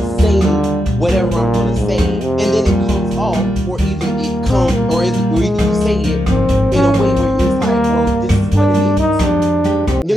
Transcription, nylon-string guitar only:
0.00 0.16 F3 soft
0.00 0.16 G#3 medium
0.00 0.17 C4 soft
0.00 0.17 D4 medium
0.18 0.37 G3 medium
0.18 0.37 D4 medium
0.18 0.37 F4 medium
0.41 1.05 G3 medium
0.41 1.05 D4 medium
0.41 1.05 F4 medium
1.09 1.96 A#2 soft
1.09 1.50 G3 soft
1.09 1.50 D4 soft
1.09 1.51 F4 soft
1.53 1.82 G3 soft
1.53 1.83 D4 soft
1.53 1.83 F4 medium
1.98 2.86 F3 soft
1.98 2.27 G#3 soft
1.98 2.27 D#4 soft
1.98 2.27 G4 soft
2.43 2.57 G#3 medium
2.43 2.57 D#4 medium
2.43 2.57 G4 medium
2.67 3.30 G3 medium
2.67 3.30 D4 soft
2.67 3.31 F4 soft
2.90 3.77 D#3 soft
3.34 3.64 G3 soft
3.34 3.64 D4 soft
3.34 3.65 F4 medium
3.78 4.67 D#3 soft
3.78 3.92 G3 soft
3.78 3.92 D4 soft
3.78 3.92 F4 soft
4.01 4.65 G3 medium
4.01 4.66 D4 medium
4.01 4.66 F4 medium
4.68 5.56 A#2 soft
4.68 5.10 G3 medium
4.68 5.10 D4 soft
4.68 5.10 F4 soft
5.14 5.43 G3 medium
5.14 5.43 D4 soft
5.14 5.43 F4 medium
5.59 6.47 C#3 soft
5.59 6.01 F3 medium
5.59 6.01 A#3 soft
5.59 6.01 D#4 medium
6.04 6.23 F3 medium
6.04 6.23 A#3 medium
6.04 6.24 D#4 medium
6.26 6.68 F3 soft
6.26 6.68 A#3 medium
6.26 6.68 D#4 medium
6.49 7.37 G#2 medium
6.72 6.91 F3 medium
6.72 6.91 A#3 soft
6.72 6.91 D#4 medium
6.94 7.24 F3 soft
6.94 7.25 A#3 soft
6.94 7.25 D#4 medium
7.39 8.27 D#3 soft
7.39 7.58 G3 soft
7.39 7.59 A#3 medium
7.39 7.59 D4 medium
7.61 8.25 G3 medium
7.61 8.26 A#3 medium
7.61 8.26 D4 medium
8.29 9.17 D#3 soft
8.29 8.71 G3 soft
8.29 8.71 A#3 soft
8.29 8.71 D4 medium
8.73 9.03 G3 soft
8.73 9.03 A#3 medium
8.73 9.04 D4 medium
9.20 10.02 F3 soft
9.20 9.61 G#3 soft
9.20 9.61 G4 medium
9.64 9.83 G#3 medium
9.64 9.84 D#4 medium
9.64 9.84 G4 medium
9.87 10.02 G#3 soft
9.87 10.02 D#4 medium
9.87 10.02 G4 medium

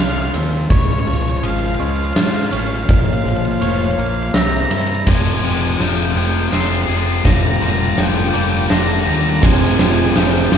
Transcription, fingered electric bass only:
0.00 0.29 C2 medium
0.34 0.65 D#2 medium
0.70 1.02 C#2 medium
1.07 1.38 C#2 medium
1.44 1.75 G#1 medium
1.80 2.11 C#2 medium
2.16 2.47 G#2 medium
2.53 2.84 A1 medium
2.89 3.20 A#1 medium
3.25 3.56 A#1 medium
3.61 3.93 F1 medium
3.98 4.29 A#1 medium
4.34 4.65 C2 medium
4.70 5.02 G2 medium
5.07 5.39 F1 medium
5.43 5.76 F1 medium
5.79 6.12 F1 medium
6.15 6.48 F1 medium
6.52 6.85 F1 medium
6.88 7.21 F1 medium
7.25 7.58 F1 medium
7.60 7.93 F1 medium
7.97 8.30 F1 medium
8.34 8.66 F1 medium
8.70 9.03 F1 medium
9.07 9.39 D#2 medium
9.43 9.75 F1 medium
9.79 10.12 F1 medium
10.16 10.48 F1 medium
10.52 10.57 F1 medium

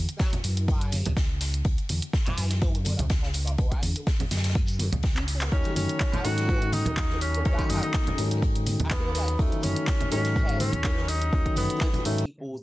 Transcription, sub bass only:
0.44 1.02 F#2 loud
1.06 1.62 C#2 medium
1.65 1.76 C#2 medium
1.89 2.00 E2 medium
2.38 2.96 F#2 loud
2.99 3.56 C#2 medium
3.59 3.70 C#2 loud
3.83 3.94 E2 loud
4.31 4.89 F#2 loud
4.93 5.49 C#2 medium
5.52 5.63 D#2 loud
5.76 5.87 F#2 medium
6.25 6.83 G#2 loud
6.86 7.43 D#2 medium
7.46 7.57 D#2 loud
7.70 7.81 F#2 loud
8.18 8.76 G#2 loud
8.80 9.36 D#2 medium
9.39 9.50 D#2 loud
9.63 9.74 F#2 loud
10.12 10.70 G#2 loud
10.73 11.30 D#2 medium
11.33 11.44 D#2 loud
11.57 11.68 F#2 loud
12.05 12.26 G#2 loud

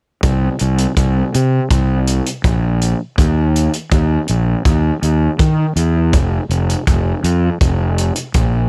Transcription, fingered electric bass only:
0.23 0.48 C2 medium
0.61 0.85 C2 medium
0.97 1.21 C2 medium
1.35 1.59 C3 medium
1.71 2.19 C2 medium
2.44 2.93 A#1 medium
3.18 3.67 D#2 medium
3.92 4.16 D#2 medium
4.29 4.54 A#1 medium
4.65 4.90 D#2 medium
5.02 5.27 D#2 medium
5.40 5.64 D#3 medium
5.76 6.15 E2 medium
6.13 6.38 F1 medium
6.49 6.74 F1 medium
6.88 7.12 F1 medium
7.24 7.48 F2 medium
7.61 8.10 F1 medium
8.35 8.69 A#1 medium

